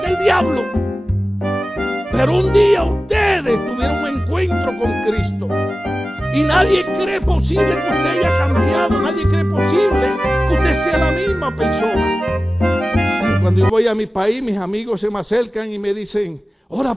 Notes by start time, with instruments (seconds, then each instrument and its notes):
0.05 upright bass F2, accordion F5
0.32 accordion D5
0.40 upright piano G#3 C4 F4 G4, accordion C5
0.73 upright bass F2, upright piano G#3 C4 F4 G4
1.09 upright bass G2
1.41 upright piano G3 B3 D4 G4, accordion D5
1.62 accordion D#5
1.76 upright bass D2, upright piano G3 B3 D4 G4, accordion F5
2.05 accordion D5
2.10 upright bass C2, accordion D#5
2.37 accordion C5
2.44 upright piano G3 C4 D#4 G4, accordion A#4
2.78 upright bass C2, upright piano G3 C4 D#4 G4
3.12 upright bass D#2
3.46 upright piano G3 A#3 D#4 G4, accordion D5
3.65 accordion D#5
3.81 upright bass D#2, upright piano G3 A#3 D#4 G4, accordion F5
4.08 accordion D#5
4.15 upright bass F2
4.50 upright piano G#3 C4 D#4 F4, accordion F5
4.68 accordion G5
4.83 upright bass F2, upright piano G#3 C4 D#4 F4, accordion G#5
5.10 accordion F5
5.17 upright bass G2
5.49 upright piano G3 B3 D4 G4, accordion D#5
5.69 accordion F5
5.85 upright bass G2, upright piano G3 B3 D4 G4, accordion G5
6.04 accordion F5
6.18 upright bass C2, accordion D#5
6.52 upright piano G3 C4 D#4 G4
6.87 upright piano G3 C4 D#4 G4
7.22 upright bass C2
7.56 upright piano C4 D4 D#4 G4, accordion C5 D#5
7.75 accordion D5 F5
7.90 upright bass C2, upright piano C4 D4 D#4 G4, accordion D#5 G5
8.15 accordion C5 D#5
8.23 upright bass F2, accordion C5 F5
8.49 accordion A#4 C5 D5
8.54 upright piano G#3 C4 F4 G4, accordion G#4 A#4 C5 D5
8.89 upright bass F#2, upright piano G#3 C4 F4 G4, clarinet G#4
8.94 clarinet G#4
9.00 clarinet G4
9.24 upright bass G2
9.57 upright piano G3 B3 D4 G4, accordion B4 D5
9.74 accordion G#4 C5
9.91 upright bass D2, upright piano G3 B3 D4 G4, accordion G4 B4
10.17 accordion B4 D5
10.23 upright bass C2, accordion G4 C5
10.50 accordion C5 D#5
10.57 upright piano G3 C4 D#4 G4, accordion D#5 G5
10.93 upright bass C2, upright piano G3 C4 D#4 G4, clarinet C5
11.27 upright bass D#2, clarinet A#4
11.60 upright piano G3 A#3 D#4 G4, accordion D#5 G5
11.78 accordion F5 G#5
11.94 upright bass D#2, upright piano G3 A#3 D#4 G4, accordion G5 A#5
12.21 accordion C5 D#5
12.28 upright bass F2
12.60 upright piano G#3 C4 D#4 F4, accordion C5 F5
12.80 accordion D#5 G5
12.93 upright bass F#2, upright piano G#3 C4 D#4 F4, accordion G#5
12.97 accordion F5
13.22 accordion D5 F5
13.28 upright bass G2
13.61 upright piano G3 B3 D4 G4, accordion B4 D#5